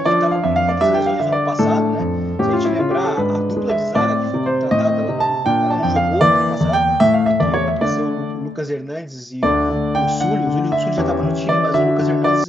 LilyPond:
<<
  \new Staff \with { instrumentName = "Grand piano" } { \time 6/8 \key d \minor \tempo 4. = 77 << { d''8 f''16 e''16 f''16 d''16 e''16 g''16 f''16 e''16 d''8 | a'4. g'16 f'16 e'16 f'16 g'16 a'16 | b'4 e''8 d''4 c''8 | ees''4 a''8 g''8 a''16 g''16 f''8 |
d''4 g''8 e''16 f''16 e''16 d''16 cis''16 e''16 | d''4. r4. | \key d \major d''4 g''8 fis''4 e''8~ | e''4 d''8 e''4 d''8 | } \\ { d'4. d'4. | d'4. cis'4. | d'4. c'4. | c'4. d'4. |
bes4. a4. | r2. | <a d'>2. | <cis' g'>4. <d' fis'>4. | } >> }
  \new Staff \with { instrumentName = "Grand piano" } { \clef bass \time 6/8 \key d \minor f8. f,8. g8. d8. | a,8. f,8. a,8. cis8. | gis,8. gis8. a,8. c8. | a,8. c8. bes,8. f,8. |
e8. e,8. a,8. e,8. | <d a d'>4. r4. | \key d \major <d, d>8 d8 d8 d8 d8 d8 | <e, e>8 e8 e8 d8 d8 d8 | }
>>